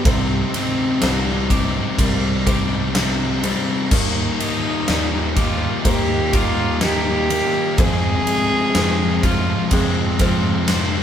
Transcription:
Already playing: G4
0.04 C2 C3 G3 C4 D#4 C5, kick, ride
0.54 C3 G3 C4 D#4, snare, ride
1.01 C2 C3 G3 C4 D4 D#4 C5, snare, ride
1.50 C3 G3 C4 D#4 G4, kick, ride
1.98 C2 C3 G3 C4 D#4 A#4, kick, ride
2.46 C3 G3 C4 D#4 G4 C5, kick, ride
2.95 C3 G3 C4 D#4, snare, ride
3.43 C3 G3 C4 D#4 C5, ride
3.91 D#2 D#3 G3 A#3 D#4 A#4, kick, crash
4.39 D#3 G3 A#3 D#4, ride
4.88 D#2 D#3 G3 A#3 D#4 D5, snare, ride
5.36 D#3 G3 A#3 D#4 F4 G4, kick, ride
5.84 D#2 D#3 G3 A#3 D#4 G4 C5, kick, ride
6.33 D#3 G3 A#3 D#4 F4 G4 A#4, kick, ride
6.81 D#3 G3 A#3 D#4 G4, snare, ride
7.30 D#3 G3 A#3 D#4 A#4, ride
7.78 F2 C3 F3 G#3 C4 G#4 C5, kick, ride
8.27 F2 C3 F3 G#3 C4, ride
8.75 F2 C3 F3 G#3 C4 C5, snare, ride
9.23 F2 C3 F3 G#3 C4 F4, kick, ride
9.71 F2 C3 F3 G#3 C4 G#4, kick, ride
10.19 F2 C3 F3 G#3 C4 F4 C5, kick, ride
10.68 F2 C3 F3 G#3 C4, snare, ride

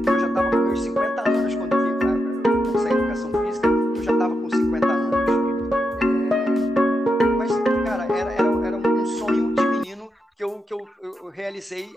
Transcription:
0.07 A#3 C#4 F4 C#5
0.37 C#5
0.52 A#3 C#4 F4 A#4
0.96 C#5
1.26 A#3 C#4 F#4 D#5
1.71 A#3 C#4 F#4 C#5
2.01 A#3 C#4 F#4
2.45 A#3 C4 G#4 A#4
2.75 G#4
2.90 A#3 C4 G#4 C5
3.34 G#4
3.63 A#3 D#4 F#4 A#4
4.09 A#3 D#4 F#4 A#4
4.52 A#3 D#4 F#4
4.82 A#3 C#4 F4 C#5
5.12 C#5
5.27 A#3 C#4 F4 A#4
5.72 C#5
6.01 A#3 C#4 F#4
6.31 D#5
6.47 A#3 C#4 F#4
6.76 A#3 C#4 F#4 C#5
7.06 A#4
7.20 A#3 C4 G#4 A#4
7.50 G#4
7.66 A#3 C4 G#4 C5
8.09 G#4
8.39 A#3 D#4 F#4 A#4
8.84 A#3 D#4 F#4 A#4
9.28 A#3 D#4 F#4
9.57 A#3 C#4 F4 C#5

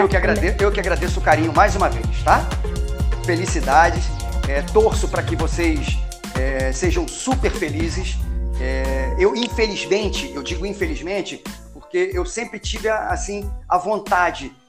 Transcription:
0.12 A#2 F4 F5, kick, closed hi-hat
0.24 A#2, mid tom
0.36 A#1, closed hi-hat, open hi-hat
0.42 A#4
0.48 A#3, closed hi-hat
0.60 kick, snare, clap, closed hi-hat
0.72 F3, cross-stick
0.84 A#1 D#3, closed hi-hat, open hi-hat
0.96 A#2 A#5, closed hi-hat
1.08 A#2, kick, closed hi-hat
1.15 C#5
1.20 A#2
1.32 A#2, mid tom, open hi-hat
1.44 A#3, cross-stick, clap, closed hi-hat
1.56 kick, snare, clap, closed hi-hat
1.68 F3, closed hi-hat, mid tom
1.80 A#1 D#3, closed hi-hat, open hi-hat
1.92 A#2, snare, closed hi-hat
2.04 A#2, kick, closed hi-hat
2.16 A#2, closed hi-hat
2.28 A#1, closed hi-hat, open hi-hat
2.40 A#3, closed hi-hat
2.52 kick, snare, clap, closed hi-hat
2.64 F3 G#4, cross-stick
2.76 A#1 D#3, kick, closed hi-hat, open hi-hat
2.88 A#2, closed hi-hat
3.00 A#2, kick, closed hi-hat
3.12 A#2, cross-stick, clap
3.24 A#2, closed hi-hat, open hi-hat
3.36 A#3, closed hi-hat
3.48 kick, snare, clap, closed hi-hat
3.60 F3, closed hi-hat
3.72 A#1 D#3, cross-stick, closed hi-hat, open hi-hat
3.84 A#2, closed hi-hat, mid tom
3.96 A#2, kick, closed hi-hat
4.08 A#2, mid tom
4.20 A#1, closed hi-hat, open hi-hat
4.32 A#3, closed hi-hat
4.44 kick, snare, clap, closed hi-hat
4.56 F3, cross-stick
4.68 A#1 D#3, closed hi-hat, open hi-hat
4.80 A#2, closed hi-hat
4.92 A#2, kick, closed hi-hat
5.04 A#2
5.16 A#2, mid tom, open hi-hat
5.28 A#3, cross-stick, clap, closed hi-hat
5.40 kick, snare, clap, closed hi-hat
5.52 F3, closed hi-hat, mid tom
5.64 A#1 D#3, closed hi-hat, open hi-hat
5.76 A#2, snare, closed hi-hat
5.88 kick, closed hi-hat
6.12 open hi-hat
6.24 closed hi-hat
6.36 kick, clap, closed hi-hat
6.48 cross-stick
6.60 kick, open hi-hat
6.72 closed hi-hat
6.84 kick, closed hi-hat
6.96 cross-stick, clap
7.08 open hi-hat
7.20 closed hi-hat
7.32 kick, clap, closed hi-hat
7.44 closed hi-hat
7.56 cross-stick, open hi-hat
7.68 closed hi-hat, mid tom
7.80 A#1 A#2 F4, snare
7.87 A#4
7.95 C#5
8.01 A#5

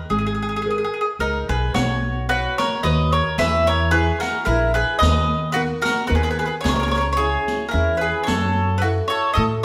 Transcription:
0.10 G#1 G#3 G#4
0.19 G#4
0.27 G#4
0.35 G#4
0.42 G#4
0.49 G#4
0.56 G#4
0.62 G#4
0.66 A#4 B4
0.71 G#4
0.78 G#4
0.84 G#4
0.94 G#4
1.01 G#4
1.19 C#2 D#4 G#4 A#4 B4
1.49 B1 G#4 B4
1.74 B1 B3 F#4 C#5, riq
2.29 F#4 B4 C#5
2.58 A#4 C#5, riq
2.83 D#2 F#4 B4 C#5 D#5
3.12 A#4 C#5
3.38 E2 E3 B4 E5, riq
3.67 A#4 C#5
3.91 E4 G#4 B4
4.20 F#4 A#4, riq
4.45 A#1 E4 G#4 A#4 B4
4.74 G#4 B4
4.99 D#2 D#3 B4 D#5
5.03 riq
5.52 B3 D#4 F#4 A#4 B4
5.82 F#4 A#4, riq
6.07 D#2 B3 D#4 F#4 A#4 B4
6.15 G#4 B4
6.23 G#4 B4
6.31 G#4 B4
6.39 G#4 B4
6.46 G#4 B4
6.61 G#4 C#5
6.65 C#2 C#3, riq
6.69 A#4 C#5
6.76 A#4 C#5
6.83 C#5
6.88 A#4 C#5
6.94 A#4 C#5, riq
7.01 A#4
7.13 C#5
7.17 C#4 E4 G#4
7.48 riq
7.69 E4 A#4
7.73 E2 C#4 E4 G#4
7.97 B4
8.01 G#4
8.23 A4 C#5
8.28 F#2 F#3, riq
8.78 F#4 B4
8.83 E4 F#4 A4
9.08 A4 C#5
9.34 A2 A4 D#5
9.38 E4 F#4 A4

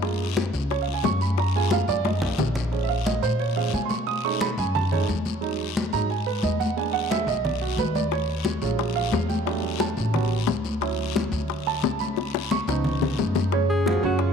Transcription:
Already playing: F#2
0.02 G#3 A#3 F4, high bongo, high conga, long guiro
0.20 high conga
0.36 high bongo, high conga, short guiro
0.53 C#2, high bongo, high conga, short guiro
0.70 C#5, high bongo, high conga, long guiro
0.82 F5
0.88 high bongo, high conga
0.94 G#5
1.03 F#2 C#6, high bongo, low bongo, high conga, short guiro
1.21 B5, high bongo, short guiro
1.38 A#5, high bongo, high conga, long guiro
1.55 G#3 A#3 F4 G#5, high conga
1.71 F5, high bongo, high conga, short guiro
1.88 F#2 D5, high bongo, high conga, short guiro
2.05 D#5, high bongo, high conga, long guiro
2.21 B1, high bongo, low conga
2.38 A#1, high bongo, low bongo, low conga, short guiro
2.55 high bongo, low conga, short guiro
2.72 F3 G#3 C#4, high conga, long guiro
2.84 E5
2.89 F5, high conga
3.06 D#5, high conga, short guiro
3.22 A#2 C5, high conga, short guiro
3.40 C#5, high conga, long guiro
3.56 F3 G#3 C#4 F5, high conga
3.73 B2 G#5, high conga, short guiro
3.85 C6
3.89 C#6, high conga, short guiro
4.07 D#6, high conga, long guiro
4.24 G#3 A3 C#4 D#4 C#6, high conga
4.40 B5, high conga, short guiro
4.57 F#2 G#5, high conga, short guiro
4.75 A5, high conga, low conga, long guiro
4.92 G#3 A3 C#4 D#4 C#5, high conga, low conga
5.08 E2, high conga, short guiro
5.25 high conga, short guiro
5.41 F#3 G#3 D#4, high conga, long guiro
5.60 high conga
5.76 high conga, short guiro
5.93 G#2 F#3 G#3 D#4 A#5, high conga, short guiro
6.10 G#5, high conga, long guiro
6.27 B4, high conga
6.43 E2 D#5, high conga, short guiro
6.60 F#5, high conga, short guiro
6.77 G#3 A#3 D4 G#5, high conga, long guiro
6.93 F#5, high conga
7.11 E5, high conga, short guiro
7.27 B1 D#5, high conga, short guiro
7.45 D5, high conga, low conga, long guiro
7.61 F#4, high conga
7.77 D#2 B4, high conga, short guiro
7.95 D5, high conga, short guiro
8.11 C#5, high bongo, high conga, long guiro
8.28 high conga
8.45 high bongo, high conga, short guiro
8.62 A#1 F#3 G#3 C#4 F4, high conga, short guiro
8.79 high bongo, high conga, long guiro
8.96 F5, high conga
9.12 E2, high bongo, low bongo, high conga, short guiro
9.29 G5, high conga, short guiro
9.45 F#3 G3 A3 D4, high bongo, high conga, long guiro
9.64 high bongo, high conga
9.80 A5, high bongo, high conga, short guiro
9.97 A1, high bongo, high conga, short guiro
10.14 G3 B3 C#4 F#4, high bongo, high conga, low conga, long guiro
10.32 high conga
10.47 D2, high bongo, low bongo, high conga, short guiro
10.65 high bongo, high conga, short guiro
10.81 F#3 C#4 E4, high bongo, high conga, long guiro
10.99 high conga
11.15 high bongo, high conga, short guiro
11.32 D2, high conga, short guiro
11.48 high bongo, high conga, long guiro
11.67 A5, high conga
11.82 C#2, high bongo, low bongo, high conga, short guiro
11.99 B5, high conga, short guiro
12.16 high bongo, high conga, long guiro
12.34 high bongo, high conga
12.51 C#6, low bongo, high conga, short guiro
12.68 C#2 F3 B3 D#4, high bongo, short guiro
12.84 high conga, low conga, long guiro
13.02 low bongo, high conga, low conga
13.18 F#2, low bongo, high conga, short guiro
13.35 low bongo, high conga, short guiro
13.52 C#3 C#4 C#5, high bongo, high conga
13.70 G#4, high conga
13.86 F3 F4 F#4, high bongo, high conga
14.03 F#2 C#3 C#4 F#4 C#5, high conga
14.19 F4, high bongo, high conga

